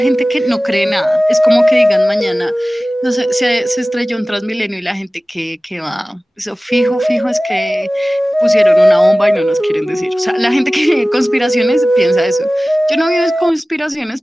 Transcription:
0, 0, Header, 1, 2, 480
1, 0, Start_track
1, 0, Key_signature, 5, "major"
1, 0, Tempo, 1102941
1, 697, Tempo, 1202405
1, 1177, Tempo, 1234568
1, 1178, Time_signature, 6, 3, 24, 8
1, 2137, Tempo, 1408451
1, 2617, Tempo, 1100917
1, 3097, Tempo, 1043478
1, 3577, Tempo, 1015228
1, 5785, End_track
2, 0, Start_track
2, 0, Title_t, "Alto flute"
2, 0, Program_c, 0, 73
2, 0, Note_on_c, 0, 71, 84
2, 212, Note_on_c, 0, 73, 83
2, 218, Note_off_c, 0, 71, 0
2, 447, Note_on_c, 0, 75, 95
2, 453, Note_off_c, 0, 73, 0
2, 937, Note_on_c, 0, 70, 73
2, 943, Note_off_c, 0, 75, 0
2, 1181, Note_on_c, 0, 71, 79
2, 1187, Note_off_c, 0, 70, 0
2, 1892, Note_off_c, 0, 71, 0
2, 2624, Note_on_c, 0, 71, 92
2, 2770, Note_on_c, 0, 75, 88
2, 2777, Note_off_c, 0, 71, 0
2, 2833, Note_on_c, 0, 73, 74
2, 2840, Note_off_c, 0, 75, 0
2, 2889, Note_on_c, 0, 75, 74
2, 2896, Note_off_c, 0, 73, 0
2, 2930, Note_on_c, 0, 76, 77
2, 2937, Note_off_c, 0, 75, 0
2, 2973, Note_on_c, 0, 78, 76
2, 2980, Note_off_c, 0, 76, 0
2, 3009, Note_on_c, 0, 76, 73
2, 3015, Note_off_c, 0, 78, 0
2, 3057, Note_on_c, 0, 75, 75
2, 3064, Note_off_c, 0, 76, 0
2, 3115, Note_on_c, 0, 73, 94
2, 3122, Note_off_c, 0, 75, 0
2, 3351, Note_on_c, 0, 75, 107
2, 3357, Note_off_c, 0, 73, 0
2, 3827, Note_on_c, 0, 71, 86
2, 3834, Note_off_c, 0, 75, 0
2, 3944, Note_on_c, 0, 68, 85
2, 3951, Note_off_c, 0, 71, 0
2, 4058, Note_off_c, 0, 68, 0
2, 4061, Note_on_c, 0, 66, 92
2, 4533, Note_on_c, 0, 68, 83
2, 4540, Note_off_c, 0, 66, 0
2, 4788, Note_on_c, 0, 71, 105
2, 4796, Note_off_c, 0, 68, 0
2, 5275, Note_on_c, 0, 73, 87
2, 5282, Note_off_c, 0, 71, 0
2, 5397, Note_on_c, 0, 75, 88
2, 5404, Note_off_c, 0, 73, 0
2, 5516, Note_on_c, 0, 76, 104
2, 5523, Note_off_c, 0, 75, 0
2, 5785, Note_off_c, 0, 76, 0
2, 5785, End_track
0, 0, End_of_file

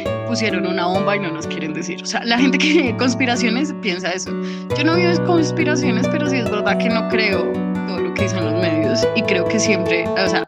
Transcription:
0, 0, Header, 1, 2, 480
1, 0, Start_track
1, 0, Key_signature, 2, "major"
1, 0, Tempo, 896861
1, 509, Time_signature, 4, 2, 24, 8
1, 509, Tempo, 952381
1, 1949, Tempo, 895522
1, 2433, Key_signature, 2, "minor"
1, 2909, Tempo, 863309
1, 4349, Tempo, 826446
1, 5655, End_track
2, 0, Start_track
2, 0, Title_t, "Nylon-string guitar"
2, 0, Program_c, 0, 24
2, 30, Note_on_c, 0, 73, 54
2, 38, Note_on_c, 0, 45, 46
2, 261, Note_off_c, 0, 45, 0
2, 266, Note_on_c, 0, 55, 35
2, 270, Note_on_c, 0, 64, 36
2, 490, Note_off_c, 0, 55, 0
2, 491, Note_off_c, 0, 73, 0
2, 492, Note_off_c, 0, 64, 0
2, 506, Note_on_c, 0, 74, 48
2, 510, Note_on_c, 0, 50, 41
2, 740, Note_off_c, 0, 50, 0
2, 750, Note_on_c, 0, 54, 31
2, 755, Note_on_c, 0, 62, 34
2, 1223, Note_off_c, 0, 54, 0
2, 1225, Note_off_c, 0, 62, 0
2, 1229, Note_on_c, 0, 54, 30
2, 1231, Note_on_c, 0, 62, 33
2, 1474, Note_on_c, 0, 45, 34
2, 1708, Note_off_c, 0, 45, 0
2, 1712, Note_off_c, 0, 54, 0
2, 1716, Note_off_c, 0, 62, 0
2, 1718, Note_on_c, 0, 54, 29
2, 1722, Note_on_c, 0, 62, 33
2, 2171, Note_off_c, 0, 74, 0
2, 2186, Note_off_c, 0, 54, 0
2, 2188, Note_off_c, 0, 62, 0
2, 2192, Note_on_c, 0, 54, 29
2, 2194, Note_on_c, 0, 62, 31
2, 2411, Note_off_c, 0, 54, 0
2, 2412, Note_off_c, 0, 62, 0
2, 2428, Note_on_c, 0, 71, 58
2, 2433, Note_on_c, 0, 47, 47
2, 2550, Note_on_c, 0, 54, 36
2, 2670, Note_on_c, 0, 62, 39
2, 2789, Note_on_c, 0, 66, 40
2, 2907, Note_off_c, 0, 66, 0
2, 2910, Note_on_c, 0, 59, 37
2, 3029, Note_off_c, 0, 54, 0
2, 3036, Note_on_c, 0, 54, 34
2, 3130, Note_off_c, 0, 71, 0
2, 3150, Note_off_c, 0, 62, 0
2, 3152, Note_on_c, 0, 74, 55
2, 3156, Note_on_c, 0, 62, 36
2, 3273, Note_off_c, 0, 59, 0
2, 3275, Note_on_c, 0, 66, 41
2, 3376, Note_off_c, 0, 47, 0
2, 3386, Note_off_c, 0, 74, 0
2, 3388, Note_on_c, 0, 76, 64
2, 3392, Note_off_c, 0, 66, 0
2, 3394, Note_on_c, 0, 59, 39
2, 3503, Note_off_c, 0, 54, 0
2, 3510, Note_on_c, 0, 54, 37
2, 3629, Note_off_c, 0, 62, 0
2, 3635, Note_on_c, 0, 62, 41
2, 3753, Note_on_c, 0, 66, 42
2, 3849, Note_off_c, 0, 76, 0
2, 3867, Note_off_c, 0, 59, 0
2, 3868, Note_on_c, 0, 74, 62
2, 3874, Note_on_c, 0, 59, 36
2, 3983, Note_off_c, 0, 54, 0
2, 3990, Note_on_c, 0, 54, 38
2, 4098, Note_off_c, 0, 62, 0
2, 4105, Note_on_c, 0, 62, 39
2, 4224, Note_off_c, 0, 66, 0
2, 4230, Note_on_c, 0, 66, 38
2, 4327, Note_off_c, 0, 74, 0
2, 4346, Note_off_c, 0, 62, 0
2, 4347, Note_off_c, 0, 54, 0
2, 4347, Note_on_c, 0, 73, 64
2, 4349, Note_off_c, 0, 59, 0
2, 4349, Note_off_c, 0, 66, 0
2, 4353, Note_on_c, 0, 45, 51
2, 4480, Note_on_c, 0, 57, 39
2, 4602, Note_on_c, 0, 64, 41
2, 4717, Note_off_c, 0, 57, 0
2, 4724, Note_on_c, 0, 57, 39
2, 4817, Note_off_c, 0, 73, 0
2, 4834, Note_on_c, 0, 71, 70
2, 4843, Note_on_c, 0, 52, 44
2, 4955, Note_off_c, 0, 57, 0
2, 4962, Note_on_c, 0, 57, 41
2, 5080, Note_off_c, 0, 64, 0
2, 5087, Note_on_c, 0, 64, 43
2, 5192, Note_off_c, 0, 57, 0
2, 5199, Note_on_c, 0, 57, 43
2, 5294, Note_off_c, 0, 45, 0
2, 5294, Note_off_c, 0, 71, 0
2, 5312, Note_off_c, 0, 52, 0
2, 5317, Note_on_c, 0, 69, 60
2, 5318, Note_on_c, 0, 52, 43
2, 5426, Note_off_c, 0, 57, 0
2, 5433, Note_on_c, 0, 57, 45
2, 5549, Note_off_c, 0, 64, 0
2, 5556, Note_on_c, 0, 64, 48
2, 5655, Note_off_c, 0, 52, 0
2, 5655, Note_off_c, 0, 57, 0
2, 5655, Note_off_c, 0, 64, 0
2, 5655, Note_off_c, 0, 69, 0
2, 5655, End_track
0, 0, End_of_file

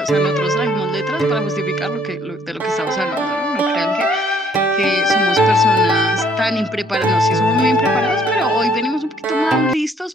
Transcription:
0, 0, Header, 1, 4, 480
1, 0, Start_track
1, 0, Tempo, 553506
1, 93, Time_signature, 2, 2, 24, 8
1, 8441, End_track
2, 0, Start_track
2, 0, Title_t, "Erhu"
2, 0, Program_c, 0, 110
2, 0, Note_on_c, 0, 76, 78
2, 92, Note_off_c, 0, 76, 0
2, 101, Note_on_c, 0, 74, 81
2, 231, Note_on_c, 0, 72, 79
2, 244, Note_off_c, 0, 74, 0
2, 577, Note_on_c, 0, 69, 69
2, 590, Note_off_c, 0, 72, 0
2, 814, Note_on_c, 0, 72, 74
2, 827, Note_off_c, 0, 69, 0
2, 1071, Note_on_c, 0, 74, 70
2, 1084, Note_off_c, 0, 72, 0
2, 1293, Note_off_c, 0, 74, 0
2, 1298, Note_on_c, 0, 74, 71
2, 1748, Note_off_c, 0, 74, 0
2, 2268, Note_on_c, 0, 69, 66
2, 2511, Note_on_c, 0, 72, 70
2, 2524, Note_off_c, 0, 69, 0
2, 2705, Note_on_c, 0, 76, 59
2, 2718, Note_off_c, 0, 72, 0
2, 2757, Note_on_c, 0, 74, 78
2, 2770, Note_off_c, 0, 76, 0
2, 3178, Note_on_c, 0, 79, 59
2, 3191, Note_off_c, 0, 74, 0
2, 3242, Note_on_c, 0, 76, 84
2, 3255, Note_off_c, 0, 79, 0
2, 3475, Note_on_c, 0, 79, 91
2, 3488, Note_off_c, 0, 76, 0
2, 3835, Note_off_c, 0, 79, 0
2, 3948, Note_on_c, 0, 79, 95
2, 4667, Note_on_c, 0, 81, 105
2, 4680, Note_off_c, 0, 79, 0
2, 5141, Note_off_c, 0, 81, 0
2, 5158, Note_on_c, 0, 79, 83
2, 5387, Note_on_c, 0, 76, 77
2, 5400, Note_off_c, 0, 79, 0
2, 5748, Note_off_c, 0, 76, 0
2, 6130, Note_on_c, 0, 81, 92
2, 6837, Note_on_c, 0, 79, 83
2, 6850, Note_off_c, 0, 81, 0
2, 7193, Note_on_c, 0, 81, 75
2, 7206, Note_off_c, 0, 79, 0
2, 7309, Note_off_c, 0, 81, 0
2, 7321, Note_on_c, 0, 81, 83
2, 7646, Note_off_c, 0, 81, 0
2, 8060, Note_on_c, 0, 69, 72
2, 8285, Note_on_c, 0, 72, 86
2, 8298, Note_off_c, 0, 69, 0
2, 8441, Note_off_c, 0, 72, 0
2, 8441, End_track
3, 0, Start_track
3, 0, Title_t, "Pipa"
3, 0, Program_c, 1, 105
3, 2257, Note_on_c, 1, 57, 57
3, 2485, Note_off_c, 1, 57, 0
3, 2489, Note_on_c, 1, 60, 58
3, 2724, Note_off_c, 1, 60, 0
3, 2748, Note_on_c, 1, 62, 65
3, 3085, Note_off_c, 1, 62, 0
3, 3114, Note_on_c, 1, 62, 68
3, 3449, Note_off_c, 1, 62, 0
3, 3474, Note_on_c, 1, 67, 69
3, 3810, Note_off_c, 1, 67, 0
3, 3949, Note_on_c, 1, 67, 85
3, 4392, Note_off_c, 1, 67, 0
3, 4422, Note_on_c, 1, 67, 77
3, 4644, Note_off_c, 1, 67, 0
3, 4654, Note_on_c, 1, 69, 79
3, 4990, Note_off_c, 1, 69, 0
3, 5003, Note_on_c, 1, 69, 69
3, 5108, Note_off_c, 1, 69, 0
3, 5112, Note_on_c, 1, 67, 69
3, 5348, Note_off_c, 1, 67, 0
3, 5358, Note_on_c, 1, 64, 53
3, 5584, Note_off_c, 1, 64, 0
3, 5584, Note_on_c, 1, 62, 53
3, 5707, Note_off_c, 1, 62, 0
3, 6017, Note_on_c, 1, 72, 58
3, 6094, Note_off_c, 1, 72, 0
3, 6102, Note_on_c, 1, 69, 79
3, 6553, Note_off_c, 1, 69, 0
3, 6577, Note_on_c, 1, 69, 69
3, 6805, Note_off_c, 1, 69, 0
3, 6812, Note_on_c, 1, 67, 65
3, 7153, Note_off_c, 1, 67, 0
3, 7168, Note_on_c, 1, 69, 70
3, 7285, Note_off_c, 1, 69, 0
3, 7295, Note_on_c, 1, 69, 56
3, 7632, Note_off_c, 1, 69, 0
3, 8011, Note_on_c, 1, 57, 64
3, 8237, Note_off_c, 1, 57, 0
3, 8251, Note_on_c, 1, 60, 68
3, 8441, Note_off_c, 1, 60, 0
3, 8441, End_track
4, 0, Start_track
4, 0, Title_t, "Guzheng"
4, 0, Program_c, 2, 107
4, 71, Note_on_c, 2, 50, 55
4, 1025, Note_off_c, 2, 50, 0
4, 1036, Note_on_c, 2, 50, 50
4, 2505, Note_off_c, 2, 50, 0
4, 3939, Note_on_c, 2, 55, 59
4, 4190, Note_on_c, 2, 62, 45
4, 4425, Note_on_c, 2, 67, 41
4, 4652, Note_on_c, 2, 45, 56
4, 5139, Note_off_c, 2, 62, 0
4, 5373, Note_off_c, 2, 55, 0
4, 5379, Note_off_c, 2, 67, 0
4, 6074, Note_off_c, 2, 45, 0
4, 6084, Note_on_c, 2, 45, 50
4, 6339, Note_on_c, 2, 52, 42
4, 6591, Note_on_c, 2, 57, 41
4, 6810, Note_on_c, 2, 55, 53
4, 7301, Note_off_c, 2, 52, 0
4, 7532, Note_off_c, 2, 45, 0
4, 7545, Note_off_c, 2, 57, 0
4, 8245, Note_on_c, 2, 48, 50
4, 8248, Note_off_c, 2, 55, 0
4, 8441, Note_off_c, 2, 48, 0
4, 8441, End_track
0, 0, End_of_file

